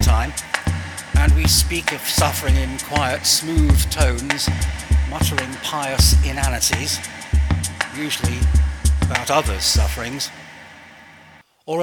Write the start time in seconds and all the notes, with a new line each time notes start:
0.06 kick, shaker
0.37 shaker
0.54 finger snap, shaker
0.67 mid tom, shaker
0.98 shaker
1.14 kick, shaker
1.27 kick, shaker
1.45 mid tom
1.58 kick, shaker
1.75 shaker
1.88 finger snap, shaker
2.18 mid tom, shaker
2.36 shaker
2.48 kick, shaker
2.79 shaker
2.96 finger snap, mid tom, shaker
3.09 shaker
3.40 shaker
3.57 kick, shaker
3.70 kick, mid tom, shaker
4.00 kick, shaker
4.18 shaker
4.30 finger snap, shaker
4.47 mid tom
4.61 kick, shaker
4.79 shaker
4.91 kick, shaker
5.21 mid tom, shaker
5.38 finger snap, shaker
5.52 shaker
5.82 shaker
5.99 kick, mid tom, shaker
6.12 kick, shaker
6.42 kick, shaker
6.61 shaker
6.73 finger snap, mid tom, shaker
7.03 shaker
7.21 shaker
7.33 kick, shaker
7.51 mid tom
7.64 shaker
7.81 finger snap, shaker
7.94 shaker
8.24 mid tom, shaker
8.41 kick, shaker
8.54 kick, shaker
8.84 kick, shaker
9.02 mid tom, shaker
9.15 finger snap, shaker
9.45 kick, shaker
9.63 shaker
9.75 kick, crash